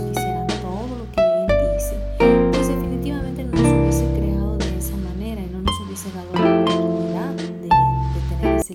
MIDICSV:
0, 0, Header, 1, 5, 480
1, 0, Start_track
1, 0, Key_signature, 0, "major"
1, 0, Tempo, 1032702
1, 698, Time_signature, 4, 2, 24, 8
1, 4006, End_track
2, 0, Start_track
2, 0, Title_t, "Hollow-body jazz guitar"
2, 0, Program_c, 0, 26
2, 0, Note_on_c, 0, 52, 49
2, 0, Note_on_c, 0, 56, 32
2, 0, Note_on_c, 0, 66, 39
2, 0, Note_on_c, 0, 78, 77
2, 72, Note_off_c, 0, 78, 0
2, 77, Note_on_c, 0, 78, 73
2, 545, Note_off_c, 0, 78, 0
2, 547, Note_on_c, 0, 76, 71
2, 692, Note_off_c, 0, 52, 0
2, 692, Note_off_c, 0, 76, 0
2, 694, Note_on_c, 0, 74, 78
2, 700, Note_off_c, 0, 56, 0
2, 707, Note_off_c, 0, 66, 0
2, 1024, Note_on_c, 0, 70, 58
2, 1026, Note_on_c, 0, 53, 42
2, 1030, Note_on_c, 0, 58, 47
2, 1033, Note_on_c, 0, 60, 56
2, 1034, Note_off_c, 0, 74, 0
2, 1162, Note_off_c, 0, 70, 0
2, 1182, Note_on_c, 0, 72, 61
2, 1639, Note_off_c, 0, 53, 0
2, 1641, Note_on_c, 0, 52, 41
2, 1655, Note_off_c, 0, 58, 0
2, 1657, Note_off_c, 0, 60, 0
2, 1669, Note_on_c, 0, 58, 38
2, 1693, Note_on_c, 0, 62, 49
2, 2457, Note_off_c, 0, 72, 0
2, 2616, Note_off_c, 0, 52, 0
2, 2630, Note_off_c, 0, 58, 0
2, 2638, Note_on_c, 0, 84, 82
2, 2642, Note_off_c, 0, 62, 0
2, 2947, Note_on_c, 0, 53, 40
2, 2955, Note_off_c, 0, 84, 0
2, 2957, Note_on_c, 0, 83, 62
2, 2969, Note_on_c, 0, 57, 41
2, 2986, Note_on_c, 0, 64, 41
2, 2997, Note_off_c, 0, 83, 0
2, 2999, Note_on_c, 0, 67, 42
2, 3097, Note_off_c, 0, 67, 0
2, 3099, Note_on_c, 0, 84, 74
2, 3582, Note_off_c, 0, 84, 0
2, 3584, Note_on_c, 0, 81, 68
2, 3897, Note_off_c, 0, 81, 0
2, 3912, Note_off_c, 0, 57, 0
2, 3918, Note_on_c, 0, 57, 33
2, 3920, Note_off_c, 0, 64, 0
2, 3925, Note_on_c, 0, 64, 36
2, 3930, Note_on_c, 0, 67, 36
2, 4006, Note_off_c, 0, 53, 0
2, 4006, Note_off_c, 0, 57, 0
2, 4006, Note_off_c, 0, 64, 0
2, 4006, Note_off_c, 0, 67, 0
2, 4006, End_track
3, 0, Start_track
3, 0, Title_t, "Upright bass"
3, 0, Program_c, 1, 32
3, 0, Note_on_c, 1, 35, 71
3, 528, Note_off_c, 1, 35, 0
3, 687, Note_on_c, 1, 31, 67
3, 1308, Note_off_c, 1, 31, 0
3, 1328, Note_on_c, 1, 36, 43
3, 1479, Note_off_c, 1, 36, 0
3, 1485, Note_on_c, 1, 37, 57
3, 1637, Note_off_c, 1, 37, 0
3, 1650, Note_on_c, 1, 36, 67
3, 2602, Note_off_c, 1, 36, 0
3, 2626, Note_on_c, 1, 41, 61
3, 3571, Note_off_c, 1, 41, 0
3, 3587, Note_on_c, 1, 36, 73
3, 4006, Note_off_c, 1, 36, 0
3, 4006, End_track
4, 0, Start_track
4, 0, Title_t, "Muted upright bass strokes"
4, 543, Note_on_c, 9, 29, 35
4, 590, Note_off_c, 9, 29, 0
4, 4006, End_track
5, 0, Start_track
5, 0, Title_t, "Drums"
5, 226, Note_on_c, 9, 25, 31
5, 226, Note_on_c, 9, 38, 41
5, 226, Note_on_c, 9, 44, 55
5, 273, Note_off_c, 9, 38, 0
5, 273, Note_off_c, 9, 44, 0
5, 700, Note_off_c, 9, 25, 0
5, 700, Note_on_c, 9, 25, 27
5, 1176, Note_off_c, 9, 25, 0
5, 1176, Note_on_c, 9, 25, 29
5, 1176, Note_on_c, 9, 38, 33
5, 1176, Note_on_c, 9, 44, 47
5, 1222, Note_off_c, 9, 38, 0
5, 1222, Note_off_c, 9, 44, 0
5, 1654, Note_off_c, 9, 25, 0
5, 1654, Note_on_c, 9, 25, 26
5, 1654, Note_on_c, 9, 38, 25
5, 1700, Note_off_c, 9, 38, 0
5, 2139, Note_off_c, 9, 25, 0
5, 2139, Note_on_c, 9, 25, 37
5, 2139, Note_on_c, 9, 38, 38
5, 2139, Note_on_c, 9, 44, 49
5, 2185, Note_off_c, 9, 38, 0
5, 2185, Note_off_c, 9, 44, 0
5, 2626, Note_off_c, 9, 25, 0
5, 2626, Note_on_c, 9, 25, 33
5, 3111, Note_off_c, 9, 25, 0
5, 3111, Note_on_c, 9, 25, 27
5, 3111, Note_on_c, 9, 38, 36
5, 3111, Note_on_c, 9, 44, 47
5, 3157, Note_off_c, 9, 38, 0
5, 3157, Note_off_c, 9, 44, 0
5, 3429, Note_on_c, 9, 38, 22
5, 3475, Note_off_c, 9, 38, 0
5, 3587, Note_off_c, 9, 25, 0
5, 3587, Note_on_c, 9, 25, 33
5, 4006, Note_off_c, 9, 25, 0
5, 4006, End_track
0, 0, End_of_file